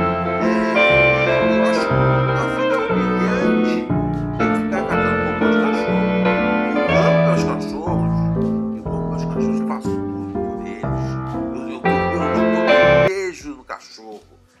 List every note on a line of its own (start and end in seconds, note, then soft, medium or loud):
0.00 0.33 F2 medium
0.00 0.22 F3 medium
0.00 0.22 C4 medium
0.00 0.22 E4 medium
0.00 0.22 A4 medium
0.25 0.39 F3 medium
0.25 0.39 C4 medium
0.25 0.39 E4 medium
0.25 0.39 A4 medium
0.40 0.76 F3 soft
0.40 0.76 A3 soft
0.40 0.75 A3 medium
0.40 0.76 E4 soft
0.40 0.75 E4 medium
0.40 0.73 F4 medium
0.40 0.75 C5 medium
0.74 1.21 C4 medium
0.74 1.21 F4 medium
0.74 1.21 A4 medium
0.74 1.21 D5 loud
0.90 1.33 C2 medium
1.25 1.74 A3 medium
1.25 1.75 E4 medium
1.25 1.74 F4 medium
1.25 1.75 C5 loud
1.39 1.75 F3 soft
1.39 1.76 A3 soft
1.39 1.76 E4 medium
1.75 2.24 G3 medium
1.75 2.24 C4 medium
1.75 2.24 D#4 medium
1.75 2.24 A#4 medium
1.90 2.33 C2 medium
1.90 2.33 C3 medium
2.26 2.57 G3 medium
2.26 2.56 C4 medium
2.26 2.57 D#4 medium
2.26 2.56 A#4 medium
2.40 2.75 A#3 soft
2.40 2.76 C4 soft
2.40 2.76 D#4 soft
2.58 2.70 C5 medium
2.71 2.78 A#4 medium
2.78 2.84 A4 medium
2.84 2.90 A#4 medium
2.89 3.33 B1 medium
2.89 3.24 F#3 medium
2.89 3.24 B3 medium
2.89 3.24 D#4 medium
2.89 3.24 A4 medium
3.26 3.74 A3 medium
3.26 3.74 D#4 medium
3.26 3.74 F#4 medium
3.26 3.75 B4 medium
3.40 3.75 F3 soft
3.40 3.75 A3 soft
3.40 3.76 B3 soft
3.40 3.76 D#4 soft
3.89 4.33 A#1 medium
3.89 4.32 D3 medium
4.39 4.55 F3 medium
4.39 4.74 A3 soft
4.39 4.74 A#3 soft
4.39 4.54 A#3 medium
4.39 4.55 D4 medium
4.39 4.75 D4 soft
4.39 4.55 A4 medium
4.74 4.88 E3 medium
4.74 4.88 A3 medium
4.74 4.88 C4 medium
4.74 4.88 G4 medium
4.90 5.33 F1 medium
4.90 5.36 F3 medium
4.90 5.36 A#3 medium
4.90 5.35 D4 medium
4.90 5.36 A4 medium
5.39 5.63 F3 medium
5.39 5.75 A3 soft
5.39 5.64 A3 medium
5.39 5.75 A#3 soft
5.39 5.63 D4 medium
5.39 5.75 D4 soft
5.39 5.63 A#4 medium
5.64 5.73 A4 medium
5.73 6.22 A3 medium
5.73 6.22 D4 medium
5.73 6.22 F4 medium
5.73 6.23 B4 medium
5.87 6.31 B1 medium
6.24 6.69 A3 medium
6.24 6.69 D4 medium
6.24 6.69 F4 medium
6.24 6.69 B4 medium
6.37 6.73 A3 soft
6.37 6.73 B3 soft
6.37 6.73 D4 soft
6.73 6.87 B3 medium
6.73 6.88 F4 medium
6.73 6.88 A4 medium
6.73 6.87 D5 medium
6.87 7.31 E2 medium
6.87 7.34 B3 medium
6.87 7.34 E4 medium
6.87 7.34 G#4 medium
6.87 7.34 D5 loud
7.36 7.72 G#3 soft
7.36 7.72 D4 soft
7.36 7.72 E4 soft
7.86 8.30 A1 medium
7.86 8.30 A2 medium
8.36 8.71 A3 soft
8.36 8.71 C4 soft
8.36 8.72 G4 soft
8.85 9.29 E1 medium
9.36 9.71 A3 soft
9.36 9.71 C4 soft
9.36 9.71 G4 medium
9.85 10.28 G2 medium
9.85 10.28 G3 medium
10.35 10.70 G3 soft
10.35 10.70 A#3 soft
10.35 10.70 F4 soft
10.83 11.27 C2 medium
11.33 11.69 A#3 soft
11.33 11.69 C4 soft
11.33 11.69 E4 soft
11.83 12.27 F2 medium
11.83 12.15 E3 medium
11.83 12.15 A3 medium
11.83 12.15 C4 medium
11.83 12.15 G4 medium
12.18 12.33 F3 medium
12.18 12.33 C4 medium
12.18 12.34 E4 medium
12.18 12.33 A4 medium
12.32 12.68 F3 soft
12.32 12.68 A3 soft
12.32 12.68 A3 medium
12.32 12.68 E4 medium
12.32 12.67 F4 medium
12.32 12.68 C5 medium
12.67 13.08 C4 loud
12.67 13.08 F4 medium
12.67 13.08 A4 medium
12.67 13.08 D5 loud
12.83 13.08 C2 medium
12.83 13.08 E3 medium